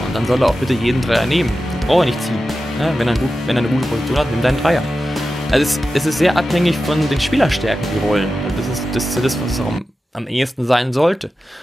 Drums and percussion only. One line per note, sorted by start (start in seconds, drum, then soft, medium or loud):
0.14 tambourine medium
0.31 tambourine medium
0.48 kick loud
0.48 open hi-hat medium
0.98 tambourine soft
1.14 snare loud
1.14 open hi-hat medium
1.14 tambourine medium
1.48 kick medium
1.48 tambourine medium
1.82 kick loud
1.82 open hi-hat soft
1.82 tambourine soft
1.98 tambourine soft
2.15 tambourine medium
2.49 snare loud
2.49 open hi-hat medium
2.49 tambourine loud
2.83 tambourine medium
2.99 tambourine medium
3.16 kick loud
3.16 open hi-hat medium
3.82 snare loud
3.82 open hi-hat medium
3.82 tambourine medium
4.16 kick medium
4.16 tambourine medium
4.49 kick medium
4.49 open hi-hat medium
4.49 tambourine soft
4.67 tambourine soft
4.84 tambourine medium
5.00 tambourine soft
5.16 snare loud
5.16 open hi-hat medium
5.16 tambourine medium
5.50 kick medium
5.50 tambourine medium
5.67 tambourine medium
5.83 kick loud
5.83 open hi-hat medium
6.17 tambourine soft
6.34 tambourine soft
6.50 snare loud
6.50 open hi-hat medium
6.50 tambourine loud
6.67 tambourine soft
6.84 snare medium
6.84 tambourine medium
7.01 snare loud
7.16 kick loud
7.16 open hi-hat medium
7.34 tambourine soft
7.50 kick medium
7.50 tambourine medium
7.66 tambourine soft
7.83 snare medium
7.83 open hi-hat medium
7.83 tambourine loud
8.00 tambourine soft
8.16 tambourine medium
8.50 kick medium
8.50 open hi-hat medium
8.82 tambourine medium
9.16 snare loud
9.16 open hi-hat medium
9.16 tambourine loud
9.33 tambourine medium
9.50 kick medium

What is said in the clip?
Und dann soll er auch bitte jeden Dreier nehmen. Das braucht er nicht ziehen. Ja, wenn, er gut, wenn er eine gute Position hat, nimm deinen Dreier. Also es, es ist sehr abhängig von den Spielerstärken, die Rollen. Also das ist, das ist ja das, was es auch am, am ehesten sein sollte.